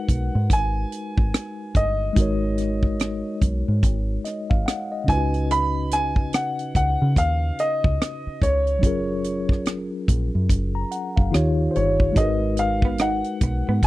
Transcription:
0.00 2.10 G#3 medium
0.00 2.11 D#4 medium
0.00 2.12 F#4 soft
0.00 2.14 A#4 medium
0.00 2.14 B4 medium
0.00 0.47 F#5 medium
0.09 0.29 B1 medium
0.09 kick medium
0.09 closed hi-hat medium
0.35 0.47 G#2 medium
0.50 0.84 G#1 medium
0.50 1.80 G#5 medium
0.50 kick medium
0.50 closed hi-hat medium
0.92 closed hi-hat medium
1.18 1.31 G#1 medium
1.18 kick medium
1.34 cross-stick loud
1.34 closed hi-hat medium
1.75 2.09 G1 medium
1.75 3.38 D#5 medium
1.75 kick medium
1.75 closed hi-hat medium
2.13 5.02 G#3 medium
2.13 5.03 D#4 medium
2.13 kick loud
2.13 closed hi-hat medium
2.17 3.21 G#1 medium
2.17 5.04 F#4 soft
2.17 5.05 A#4 medium
2.21 5.06 C#5 medium
2.58 cross-stick soft
2.58 closed hi-hat medium
2.83 kick medium
3.00 cross-stick medium
3.00 closed hi-hat medium
3.42 3.62 B1 medium
3.42 kick medium
3.42 closed hi-hat medium
3.68 3.81 G#2 medium
3.83 4.17 G#1 medium
3.83 kick medium
3.83 closed hi-hat medium
4.25 4.49 D#5 soft
4.25 cross-stick soft
4.25 closed hi-hat medium
4.50 4.64 G#1 medium
4.50 4.66 F5 medium
4.50 kick medium
4.66 4.90 F#5 medium
4.66 cross-stick loud
4.66 closed hi-hat medium
4.92 5.31 D#5 soft
5.04 8.35 C#3 medium
5.04 8.36 C#4 soft
5.08 6.29 C#2 medium
5.08 8.37 D#4 soft
5.08 5.17 F4 soft
5.08 5.47 G#5 medium
5.08 kick medium
5.08 closed hi-hat medium
5.12 8.39 B4 medium
5.17 8.42 F#4 soft
5.34 closed hi-hat soft
5.51 5.93 B5 loud
5.51 closed hi-hat medium
5.91 6.31 G#5 medium
5.91 cross-stick soft
5.91 closed hi-hat medium
6.16 kick medium
6.33 6.73 F#5 medium
6.33 cross-stick medium
6.33 closed hi-hat medium
6.59 closed hi-hat soft
6.75 6.95 C#2 medium
6.75 7.14 F#5 medium
6.75 kick medium
6.75 closed hi-hat medium
7.02 7.14 C#3 medium
7.16 7.50 D#2 medium
7.16 7.60 F5 medium
7.16 kick medium
7.16 closed hi-hat medium
7.59 8.45 D#5 medium
7.59 closed hi-hat medium
7.84 7.97 C#2 medium
7.84 kick medium
8.02 cross-stick loud
8.02 closed hi-hat medium
8.27 muted fingered electric bass stroke soft
8.42 8.84 C#2 medium
8.42 9.63 C#5 medium
8.42 kick medium
8.42 closed hi-hat soft
8.67 closed hi-hat soft
8.79 11.27 F#3 medium
8.79 11.28 C#4 medium
8.83 9.88 F#1 medium
8.83 11.29 F4 soft
8.83 11.30 G#4 medium
8.83 kick medium
8.83 closed hi-hat medium
8.87 11.31 A#4 medium
9.24 closed hi-hat medium
9.49 kick medium
9.49 cross-stick soft
9.66 cross-stick medium
9.66 closed hi-hat medium
10.08 10.29 A#1 medium
10.08 kick medium
10.08 closed hi-hat medium
10.35 10.47 F#2 medium
10.49 10.83 F#1 medium
10.49 kick medium
10.49 closed hi-hat medium
10.75 10.91 A#5 soft
10.91 11.15 F#5 medium
10.91 closed hi-hat medium
11.16 11.31 F#1 medium
11.16 11.56 F5 medium
11.16 kick medium
11.31 11.67 D#2 medium
11.31 12.15 D#3 medium
11.31 12.13 D#4 medium
11.31 12.16 F4 medium
11.31 12.17 G4 medium
11.31 cross-stick medium
11.31 closed hi-hat medium
11.35 12.17 C#5 medium
11.71 11.75 C5 soft
11.76 12.09 G1 medium
11.76 12.14 C#5 medium
11.76 closed hi-hat soft
12.00 kick medium
12.12 13.86 G#3 medium
12.12 13.86 D#4 medium
12.12 kick loud
12.16 13.21 G#1 medium
12.16 12.38 G#3 medium
12.16 13.86 F#4 medium
12.16 13.86 A#4 medium
12.16 12.60 D#5 medium
12.16 closed hi-hat medium
12.21 13.86 B4 medium
12.57 13.01 F5 medium
12.57 muted clean electric guitar stroke soft
12.57 closed hi-hat medium
12.82 12.98 B3 medium
12.82 kick medium
12.98 13.21 D#4 medium
12.98 13.86 F#5 medium
12.98 cross-stick medium
12.98 closed hi-hat medium
13.24 closed hi-hat soft
13.41 13.62 B1 medium
13.41 muted clean electric guitar stroke soft
13.41 kick medium
13.41 closed hi-hat medium
13.68 13.81 G#2 medium
13.68 13.81 B3 medium
13.83 kick medium
13.83 closed hi-hat medium

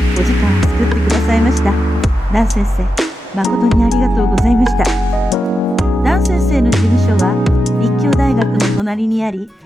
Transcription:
0.00 0.45 B1 loud
0.00 0.63 F#3 loud
0.00 0.63 B3 loud
0.00 0.64 C#4 loud
0.00 0.65 D#4 loud
0.00 0.65 G#4 loud
0.00 downlifter medium
0.16 closed hi-hat medium
0.43 0.62 F#2 loud
0.63 2.00 D2 loud
0.63 1.10 F#3 medium
0.63 1.09 B3 medium
0.63 1.10 C#4 medium
0.63 1.11 D#4 medium
0.63 1.11 G#4 medium
0.63 kick loud
0.63 closed hi-hat medium
0.92 cross-stick loud
1.09 1.88 G3 medium
1.09 1.88 B3 medium
1.09 1.88 D4 medium
1.09 1.89 F4 medium
1.09 1.89 A4 loud
1.09 snare loud
1.09 closed hi-hat medium
1.57 closed hi-hat medium
2.04 2.94 F#1 loud
2.04 kick loud
2.04 closed hi-hat medium
2.50 closed hi-hat medium
2.97 snare loud
2.97 closed hi-hat medium
3.43 4.63 F#3 medium
3.43 4.63 A#3 medium
3.43 4.63 C#4 medium
3.43 4.64 E4 medium
3.43 4.64 G#4 loud
3.43 3.88 A#5 medium
3.43 closed hi-hat medium
3.71 4.35 F#1 loud
3.71 kick loud
3.91 4.17 G#5 medium
3.91 closed hi-hat medium
4.19 4.37 F#5 medium
4.38 5.28 F#1 loud
4.38 4.64 F#5 medium
4.38 kick loud
4.38 closed hi-hat medium
4.66 4.84 G#5 medium
4.66 cross-stick loud
4.85 5.11 F#5 medium
4.85 snare loud
4.85 closed hi-hat medium
5.13 5.31 D#5 medium
5.31 5.63 F#3 medium
5.31 5.64 A#3 medium
5.31 5.64 C#4 medium
5.31 5.64 E4 medium
5.31 5.65 A#4 loud
5.31 5.76 C#5 medium
5.31 closed hi-hat medium
5.78 6.69 B1 loud
5.78 6.66 F#3 loud
5.78 8.80 G#3 medium
5.78 8.80 B3 medium
5.78 6.66 B3 loud
5.78 6.67 C#4 loud
5.78 8.80 D#4 medium
5.78 6.67 D#4 loud
5.78 6.67 G#4 loud
5.78 kick loud
5.78 closed hi-hat medium
6.25 closed hi-hat medium
6.72 7.21 F#2 loud
6.72 snare loud
6.72 closed hi-hat medium
7.19 7.45 B2 loud
7.19 7.78 F#3 medium
7.19 7.79 B3 medium
7.19 7.79 C#4 medium
7.19 7.79 D#4 medium
7.19 7.80 G#4 loud
7.19 closed hi-hat medium
7.46 8.10 B2 medium
7.46 kick medium
7.66 closed hi-hat medium
8.12 8.80 B2 loud
8.12 8.80 F#3 medium
8.12 8.80 B3 medium
8.12 8.80 C#4 medium
8.12 8.80 D#4 medium
8.12 8.80 G#4 medium
8.12 kick loud
8.12 closed hi-hat medium
8.42 cross-stick medium
8.60 snare loud
8.60 closed hi-hat medium

